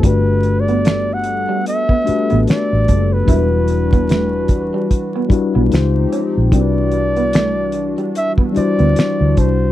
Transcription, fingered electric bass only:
X:1
M:4/4
L:1/16
Q:"Swing 16ths" 1/4=74
K:G
V:1 name="Fingered electric bass" clef=bass
G,,,6- G,,, z4 A,,, z A,,, F,,,2 | E,,,6- E,,, z4 B,,, ^C,,2 z _B,,, | C,,6- C,, z4 D,, z D,, C,,2 |]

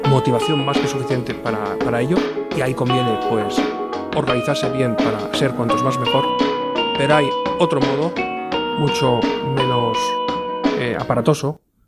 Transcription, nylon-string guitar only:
X:1
M:4/4
L:1/16
Q:"Swing 16ths" 1/4=85
K:B
V:1 name="Nylon-string guitar"
[=A,C] E G E C G E C A, E G E C G E, ^A, | E, D G D A, G D A,2 D G D A, G B,, D, | B,, A, C2 D, C A, D,3 C2 D, C A, D, | B,, A, F, D A, F, D A,2 z F, D2 F, D A, |]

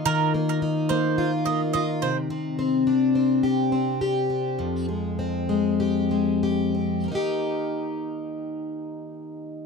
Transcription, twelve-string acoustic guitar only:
X:1
M:4/4
L:1/8
Q:"Swing 16ths" 1/4=102
K:Eb
V:1 name="Twelve-string acoustic guitar"
[E,B,EF] B, E B, F B, F C, | C, C D C G C G D | F,, A, C A, G A, G C | [E,B,EG]8 |]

